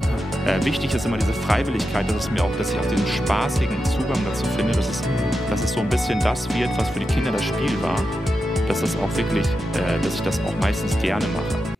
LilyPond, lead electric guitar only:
\new Staff \with { instrumentName = "Lead electric guitar" } { \time 4/4 \key b \dorian \tempo 4 = 102 cis''8 cis''4. cis''8 r8 cis''8 r8 | b'2 cis''4. d''8 | r8 e''4. fis''8 r8 fis''8 r8 | g'2 a'4. b'8 |
r8 cis''4. cis''8 r8 b'8 r8 | }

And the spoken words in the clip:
Okay, ja. äh, wichtig ist immer diese Freiwilligkeit, dass es mir auch, dass ich auch diesen spaßigen Zugang dazu finde, dass es, mhm. dass es so ein bisschen das wird, was für die Kinder das Spiel war, dass das auch wirklich, äh, dass ich das auch meistens gerne mache.